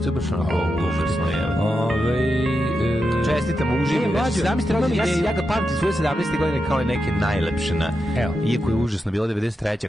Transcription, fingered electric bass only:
Already playing: D#2
0.21 D#2
0.77 D#2
1.05 D#2
1.33 D#2
1.62 D#3
1.90 D#2
2.18 D#2
2.46 D#2
3.02 D#2
3.30 D#2
3.58 D#2
3.86 D#3
4.14 D#2
4.42 D#2
4.70 D#2
5.26 D#2
5.54 D#2
5.82 D#2
6.10 D#3
6.39 D#2
6.67 D#2
6.94 D#2
7.51 D#2
7.79 D#2
8.07 D#2
8.35 D#3
8.63 D#2

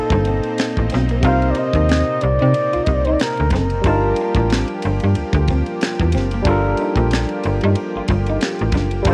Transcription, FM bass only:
0.12 G1
0.78 A1
0.94 B1
1.24 C2
1.75 D#2
2.23 C2
2.42 C3
2.75 C2
2.88 C2
3.40 D2
3.52 F#1
3.85 G1
4.36 A1
4.85 G1
5.04 G2
5.17 D2
5.34 D2
6.01 E2
6.16 F#1
6.46 G1
6.97 A#1
7.45 G1
7.63 G2
7.96 G1
8.10 G1
8.61 A1
8.74 F#1
9.06 G1

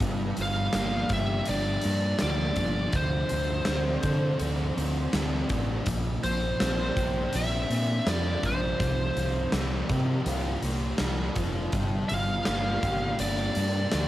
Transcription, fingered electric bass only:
0.01 G1
0.38 G1
0.74 G1
1.10 G1
1.49 G1
1.85 G2
2.22 D2
2.57 G1
2.93 D2
3.32 D2
3.68 D2
4.04 D3
4.40 D2
4.77 D2
5.14 D2
5.50 A1
5.87 A#1
6.24 A#1
6.61 A#1
6.96 A#1
7.35 A#1
7.70 A#2
8.06 F2
8.43 A#1
8.80 C2
9.17 C2
9.53 C2
9.90 C3
10.26 C2
10.63 C2
11.00 C2
11.37 F1
11.73 G1
12.11 G1
12.48 G1
12.83 G1
13.19 G1
13.56 G2
13.93 D2

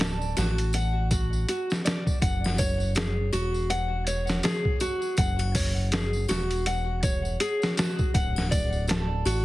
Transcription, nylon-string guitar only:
0.00 A4
0.37 F#4
0.74 F#5
1.11 F#4
1.49 F#4
1.85 D5
2.22 F#5
2.59 C#5
2.95 G#4
3.33 F#4
3.70 F#5
4.07 C#5
4.44 G#4
4.81 F#4
5.18 F#5
5.55 C#5
5.92 G#4
6.29 F#4
6.66 F#5
7.03 C#5
7.40 G#4
7.77 F#4
8.14 F#5
8.51 D5
8.88 A4
9.26 F#4

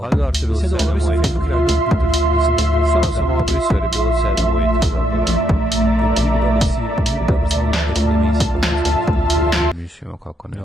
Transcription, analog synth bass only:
0.12 D2
0.79 D2
1.38 D2
1.69 D2
1.91 D2
2.58 D2
3.17 D2
3.48 D2
3.70 A#1
4.37 A#1
4.96 A#1
5.27 A#1
5.49 A#1
6.16 A#1
6.61 F1
7.20 A#1
7.28 D2
7.95 D2
8.55 D2
8.85 D2
9.07 D2

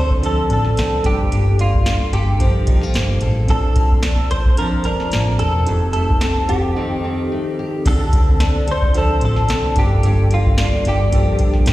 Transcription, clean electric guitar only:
Already playing: C5
0.26 A4
0.53 A4
1.06 G4
1.61 F4
2.13 G4
3.50 A4
4.31 C5
4.58 A#4
4.85 A#4
5.39 A4
5.93 A4
6.49 G4
7.87 A4
8.71 C5
8.98 A4
9.25 A4
9.79 G4
10.34 F4
10.88 G4

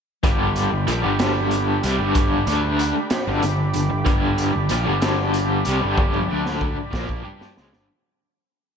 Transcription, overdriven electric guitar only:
0.23 G2 D3 G3
0.71 G2 D3
0.87 A#2 F3
1.03 G2 D3 G3
1.83 C3 G3
2.00 G2 D3 G3
2.47 D3 A3 D4
3.28 G2 D3
3.43 G2 D3
3.74 G2 D3
3.90 G2 D3
4.05 G2 D3 G3
4.53 G2 D3
4.70 A#2 F3
4.85 G2 D3 G3
5.66 C3 G3
5.81 G2 D3 G3
6.28 D3 A3 D4
6.91 A#2 F3 A#3
7.23 G3 D4 G4
7.56 C#3 G#3
7.72 G2 D3

